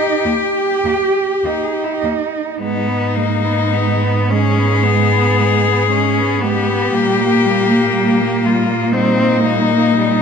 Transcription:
Already playing: D#4 G4
0.25 D#2 A#3 G4
0.84 D#2 A#3
1.44 D#2 A#3 D#4
1.63 G#4
1.74 G4
1.84 E4
1.94 G4
2.03 D#2 A#3
2.59 G#2 G#3 B3 D#4
2.88 B3
3.15 G#3 A#3
3.45 B3
3.73 G#3 B3
4.03 B3
4.30 G#3 C#4 G#4
4.59 B3
4.84 G#3 B3
5.11 B3
5.39 G#3
5.66 B3
5.91 G#3 C#4
6.18 B3
6.41 G#3 B3 G4
6.69 B3
6.93 A#2 G3 A#3
7.21 A#3
7.46 G3
7.71 A#3
7.97 G3
8.21 A#3
8.45 G3 F4
8.71 A#3
8.93 G3 C4 D#4
9.20 A#3
9.44 G3 A#3
9.71 A#3
9.96 G3

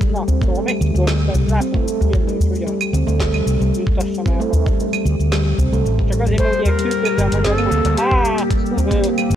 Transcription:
0.01 G3, kick, shaker
0.16 shaker
0.28 C4, udu, shaker
0.41 A3, kick, shaker
0.55 shaker
0.68 G3, claves, shaker
0.81 D2, shaker
0.95 D2 G3, shaker
1.07 snare, claves, shaker
1.34 C2 G3, udu, shaker
1.48 C2, shaker
1.60 C4, shaker
1.74 A3, kick
1.88 shaker
2.01 G3, udu, shaker
2.13 kick, shaker
2.27 G3, shaker
2.40 udu, shaker
2.55 shaker
2.67 G3, shaker
2.81 claves, shaker
2.93 D2 C4, shaker
3.07 D2 A3, shaker
3.20 kick, snare, shaker
3.34 G3, claves
3.46 C2, shaker
3.60 C2 G3, shaker
3.74 shaker
3.87 kick, udu
3.99 G3, shaker
4.14 shaker
4.26 C4, kick, shaker
4.40 A3, shaker
4.53 udu, shaker
4.66 G3, kick, shaker
4.80 shaker
4.93 G3, claves, shaker
5.05 D2, shaker
5.19 D2, shaker
5.32 G3, snare, claves, shaker
5.58 C2 C4, udu, shaker
5.72 C2 A3, shaker
5.85 A1, shaker
5.99 G3, kick
6.12 shaker
6.26 G3, udu, shaker
6.38 A#3 G4 C5, kick, closed hi-hat, shaker
6.52 G3, shaker
6.65 A#4, udu, shaker
6.79 G3, closed hi-hat, shaker
6.91 closed hi-hat, shaker
7.05 claves, shaker
7.18 G1 G3, shaker
7.32 G1, closed hi-hat, shaker
7.44 C4 G#4, kick, snare, closed hi-hat, shaker
7.55 A#3 A4, claves
7.71 D2, shaker
7.85 D2 G3, closed hi-hat, shaker
7.97 G4, closed hi-hat, shaker
8.11 G3, kick, udu
8.25 shaker
8.38 closed hi-hat, shaker
8.51 G3, kick, closed hi-hat, shaker
8.66 shaker
8.77 C4, udu, shaker
8.91 A#3, kick, closed hi-hat, shaker
9.04 closed hi-hat, shaker
9.18 G3, claves, shaker
9.30 G1, shaker

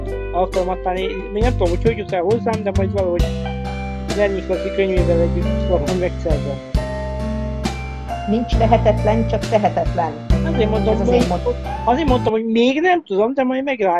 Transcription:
Already playing: G1 G3 F4 D5
0.06 C4 G4, closed hi-hat
0.12 B4
0.52 D3 G4, cross-stick, closed hi-hat
0.56 C5
0.74 G4
0.96 C4, closed hi-hat
1.02 B4
1.19 G4
1.41 G1 G3 F4, kick, snare
1.65 snare
1.85 D2 D4 F4, high tom
2.09 high tom
2.29 G2 D3 F4, mid tom
2.53 F4, mid tom
2.74 G2 A3, floor tom
2.98 B3, floor tom
3.19 C2 C3 B4, kick, crash
3.23 E5
3.46 G5
3.64 G3 G5, ride
4.08 E4 E5, snare, ride
4.53 B4 D5, ride
4.97 C2 C3 G4 C5, kick, ride
5.41 A3, ride
5.45 D5
5.86 C2 E5, snare, ride
6.30 C2 C5 E5, kick, ride
6.75 C2 C3 A4 D#5, kick, ride
7.19 A3, ride
7.63 C3 G5, snare, ride
8.07 B2 F5, ride
8.52 A#1 A#2 A#3 D4 F4 A4 E5, kick, ride
8.97 D5, ride
9.41 A#1 A2, snare, ride
9.85 A#1 A#2, kick, ride
10.30 C2 C3 G3 E4 G4 B4 E5, kick, ride
10.55 G5
10.74 G3 G5, ride
11.19 C3 E5, snare, ride
11.64 B2 A5, ride
12.07 A1 A2 A4, kick, ride

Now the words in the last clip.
alkalmattán, még nem tudom, hogy hogy jut el hozzám, de majd valahogy Vernyikazi könyvével együtt valahogy megszerzem. Nincs lehetetlen, csak tehetetlen. Azért mondom, Ez az én mondom. Azért mondtam, hogy még nem tudom, de majd